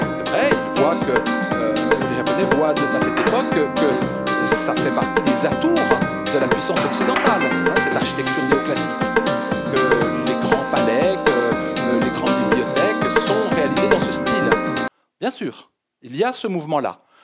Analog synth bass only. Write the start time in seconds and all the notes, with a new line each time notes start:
0.02 C2
0.42 C2
0.76 A#1
1.52 G1
2.42 C2
2.77 A#1
3.52 G1
4.02 C2
4.42 C2
4.77 A#1
5.52 G1
6.41 C2
6.77 A#1
7.51 F2
7.77 G1
7.91 A#1
8.02 C2
8.41 C2
8.77 A#1
9.52 G1
10.42 C2
10.77 A#1
11.52 G1
12.02 C2
12.41 C2
12.77 A#1
13.52 G1
14.41 C2
14.76 A#1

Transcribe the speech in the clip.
C'est vrai, il voit que les Japonais voient à cette époque que, ça fait partie des atours de la puissance occidentale, hein, cette architecture néoclassique que les grands palais, que euh, les grandes bibliothèques sont réalisés dans ce style. Bien sûr, il y a ce mouvement-là.